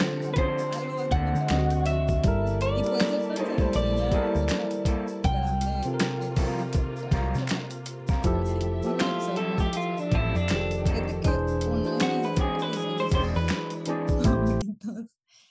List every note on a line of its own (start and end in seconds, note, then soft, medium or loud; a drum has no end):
0.00 2.22 C3 medium
0.00 1.09 D3 medium
0.00 1.47 F3 medium
0.00 2.22 C4 medium
0.00 1.09 D4 medium
0.00 1.10 F4 medium
0.00 0.33 A4 medium
0.00 1.10 C5 medium
0.00 finger snap soft
0.00 finger snap medium
0.00 muted clean electric guitar stroke soft
0.00 snare loud
0.00 closed hi-hat medium
0.00 shaker soft
0.22 shaker soft
0.34 0.60 F3 medium
0.34 0.61 C4 medium
0.34 0.38 B4 medium
0.34 kick medium
0.34 closed hi-hat medium
0.38 0.61 D4 medium
0.38 0.61 A4 medium
0.38 1.15 C5 medium
0.58 shaker medium
0.73 muted clean electric guitar stroke soft
0.73 closed hi-hat medium
0.73 shaker medium
0.97 shaker soft
1.11 1.32 D2 medium
1.11 1.36 F3 medium
1.11 1.36 C4 medium
1.11 1.36 D4 medium
1.11 1.37 A4 medium
1.11 1.86 F#5 loud
1.11 kick medium
1.11 closed hi-hat medium
1.35 1.48 D3 medium
1.35 shaker soft
1.48 2.21 D2 medium
1.48 2.15 D3 medium
1.48 2.16 C4 medium
1.48 2.23 D4 medium
1.48 2.23 F#4 medium
1.48 finger snap medium
1.48 snare medium
1.48 closed hi-hat medium
1.48 shaker medium
1.52 1.58 D#4 soft
1.52 2.17 D#5 medium
1.58 2.19 F#4 medium
1.70 closed hi-hat soft
1.70 shaker soft
1.86 2.58 E5 loud
1.86 closed hi-hat medium
1.86 shaker soft
2.08 kick medium
2.08 shaker soft
2.24 2.80 G1 loud
2.24 5.22 G3 medium
2.24 2.74 G3 medium
2.24 5.22 A#3 medium
2.24 5.21 E4 medium
2.24 2.75 E4 medium
2.24 2.75 A4 medium
2.24 5.21 A5 medium
2.24 kick loud
2.24 closed hi-hat medium
2.24 shaker medium
2.28 2.76 A#4 loud
2.47 shaker soft
2.61 3.42 D5 medium
2.61 closed hi-hat medium
2.61 shaker soft
2.83 3.45 G3 medium
2.83 3.46 E4 medium
2.83 3.46 A4 medium
2.83 3.47 A#4 medium
2.83 shaker soft
3.00 finger snap medium
3.00 muted clean electric guitar stroke soft
3.00 snare loud
3.00 closed hi-hat medium
3.00 shaker soft
3.22 shaker soft
3.36 3.61 G3 medium
3.36 3.61 A#3 medium
3.36 3.61 E4 medium
3.36 3.62 A4 medium
3.36 closed hi-hat medium
3.42 3.75 C5 medium
3.58 4.05 G3 medium
3.58 4.05 E4 medium
3.58 4.06 A4 medium
3.58 4.06 C5 medium
3.58 kick medium
3.58 shaker soft
3.73 4.09 A#1 medium
3.73 5.25 D5 medium
3.73 muted clean electric guitar stroke soft
3.73 closed hi-hat medium
3.73 shaker soft
3.97 shaker soft
4.12 4.36 G3 medium
4.12 5.25 G3 medium
4.12 4.36 A#3 medium
4.12 4.36 E4 medium
4.12 5.25 E4 medium
4.12 4.36 A4 medium
4.12 5.26 A4 medium
4.12 kick medium
4.12 closed hi-hat medium
4.16 5.26 A#4 medium
4.35 4.48 D2 medium
4.35 shaker soft
4.48 finger snap medium
4.48 closed hi-hat medium
4.48 shaker medium
4.51 finger snap medium
4.51 snare medium
4.71 closed hi-hat soft
4.71 shaker soft
4.85 5.06 G3 medium
4.85 5.06 A#3 medium
4.85 5.06 E4 medium
4.85 5.07 A4 medium
4.85 kick medium
4.85 closed hi-hat medium
4.85 shaker soft
5.07 shaker medium
5.23 5.80 C2 loud
5.23 8.21 C3 medium
5.23 8.22 A#3 medium
5.23 8.22 F4 medium
5.23 7.83 G5 medium
5.23 kick medium
5.23 closed hi-hat medium
5.23 shaker soft
5.47 shaker soft
5.61 closed hi-hat medium
5.61 shaker soft
5.83 7.09 C3 medium
5.83 7.09 C4 medium
5.83 7.10 F4 medium
5.83 closed hi-hat soft
5.83 shaker soft
5.88 5.91 A4 medium
5.94 7.13 A#4 medium
5.99 finger snap soft
5.99 finger snap medium
5.99 muted clean electric guitar stroke soft
5.99 snare loud
5.99 closed hi-hat medium
5.99 shaker medium
6.22 shaker soft
6.36 6.61 G3 medium
6.36 6.61 C4 medium
6.36 6.61 F4 medium
6.36 6.61 A#4 medium
6.36 kick medium
6.36 open hi-hat medium
6.58 shaker soft
6.73 muted clean electric guitar stroke soft
6.73 kick medium
6.73 closed hi-hat medium
6.73 shaker medium
6.97 shaker soft
7.12 7.32 C2 medium
7.12 7.35 G3 medium
7.12 7.36 C4 medium
7.12 7.36 F4 medium
7.12 7.37 A#4 medium
7.12 kick medium
7.12 snare soft
7.12 closed hi-hat medium
7.34 7.48 C3 medium
7.34 snare soft
7.34 shaker soft
7.47 finger snap medium
7.47 closed hi-hat medium
7.47 shaker medium
7.51 finger snap medium
7.51 snare medium
7.70 closed hi-hat soft
7.70 shaker soft
7.86 closed hi-hat medium
7.86 shaker soft
8.07 8.23 C4 medium
8.07 8.23 F4 soft
8.07 8.22 A#4 medium
8.07 kick medium
8.07 shaker soft
8.12 8.23 G3 soft
8.12 snare soft
8.23 8.80 F1 medium
8.23 8.74 F3 loud
8.23 11.22 F3 medium
8.23 8.74 E4 medium
8.23 10.47 G4 medium
8.23 8.75 G4 medium
8.23 11.21 A4 medium
8.23 8.75 A4 loud
8.23 10.47 E5 medium
8.23 kick medium
8.23 closed hi-hat medium
8.23 shaker soft
8.46 shaker soft
8.61 closed hi-hat medium
8.82 10.08 F3 medium
8.82 10.09 G4 medium
8.82 10.09 E5 medium
8.82 shaker soft
8.87 10.10 A4 medium
8.99 9.37 F4 medium
8.99 finger snap medium
8.99 muted clean electric guitar stroke soft
8.99 snare loud
8.99 closed hi-hat medium
8.99 shaker medium
9.21 shaker soft
9.36 9.61 G3 medium
9.36 9.61 C4 medium
9.36 9.61 E4 medium
9.36 9.60 A4 medium
9.36 9.62 A4 medium
9.36 closed hi-hat medium
9.58 9.75 G4 medium
9.58 kick medium
9.58 shaker soft
9.73 9.99 F4 medium
9.73 muted clean electric guitar stroke soft
9.73 closed hi-hat medium
9.73 shaker soft
9.97 10.15 D4 medium
9.97 shaker soft
10.12 10.32 A1 medium
10.12 10.36 G3 medium
10.12 10.36 C4 medium
10.12 10.37 E4 medium
10.12 10.36 E4 medium
10.12 10.37 A4 medium
10.12 kick medium
10.12 closed hi-hat medium
10.35 10.48 F2 medium
10.35 11.10 D4 medium
10.35 shaker soft
10.48 11.20 F1 medium
10.48 11.24 D#3 medium
10.48 11.16 F3 medium
10.48 11.24 G4 medium
10.48 finger snap medium
10.48 closed hi-hat medium
10.48 shaker medium
10.51 11.16 D#3 medium
10.51 11.17 G4 medium
10.51 10.59 G#4 medium
10.51 finger snap medium
10.51 snare medium
10.60 11.20 A4 medium
10.71 closed hi-hat soft
10.71 shaker soft
10.86 11.06 G3 medium
10.86 11.06 C4 medium
10.86 11.06 D#4 medium
10.86 11.07 A4 medium
10.86 kick medium
10.86 closed hi-hat medium
11.09 shaker medium
11.23 11.81 E1 medium
11.23 11.74 E3 loud
11.23 14.21 G#3 medium
11.23 14.21 D4 medium
11.23 11.75 D4 loud
11.23 14.21 E4 medium
11.23 11.75 G#4 loud
11.23 kick loud
11.23 closed hi-hat medium
11.23 shaker medium
11.28 11.76 C5 loud
11.48 shaker soft
11.61 closed hi-hat medium
11.84 13.08 E3 medium
11.84 13.09 D4 medium
11.84 11.90 F#4 soft
11.84 13.10 C5 medium
11.84 shaker soft
11.93 13.13 G#4 medium
12.00 12.24 F#4 medium
12.00 finger snap medium
12.00 snare loud
12.00 closed hi-hat medium
12.00 shaker medium
12.23 12.37 B4 medium
12.23 shaker soft
12.36 12.61 G#3 medium
12.36 12.61 C4 medium
12.36 12.61 D4 medium
12.36 12.62 G#4 medium
12.36 kick medium
12.36 closed hi-hat medium
12.41 12.62 G#4 medium
12.59 12.77 B4 medium
12.59 shaker medium
12.73 12.99 G#4 medium
12.73 muted clean electric guitar stroke soft
12.73 closed hi-hat medium
12.73 shaker soft
12.98 13.05 C5 loud
12.98 shaker soft
13.11 13.32 E1 medium
13.11 13.35 G#3 medium
13.11 13.36 C4 medium
13.11 13.36 D4 medium
13.11 13.36 G#4 medium
13.11 13.20 C5 medium
13.11 kick medium
13.11 closed hi-hat medium
13.35 13.49 E2 medium
13.35 13.73 B4 medium
13.35 shaker soft
13.48 finger snap medium
13.48 closed hi-hat medium
13.48 shaker medium
13.50 finger snap medium
13.50 snare medium
13.70 closed hi-hat soft
13.70 shaker soft
13.86 14.20 E3 medium
13.86 14.06 G#3 medium
13.86 14.07 C4 medium
13.86 14.20 D4 medium
13.86 14.21 G#4 medium
13.86 closed hi-hat medium
13.90 14.07 D4 medium
13.90 14.07 G#4 medium
13.90 14.21 D5 medium
14.08 kick medium
14.08 shaker soft
14.24 14.62 A1 loud
14.24 14.62 A3 medium
14.24 14.62 A3 loud
14.24 14.62 C4 medium
14.24 14.62 E4 loud
14.24 14.62 G4 medium
14.24 14.62 G4 loud
14.24 14.62 C5 loud
14.24 kick loud
14.24 closed hi-hat medium
14.24 shaker medium
14.46 shaker soft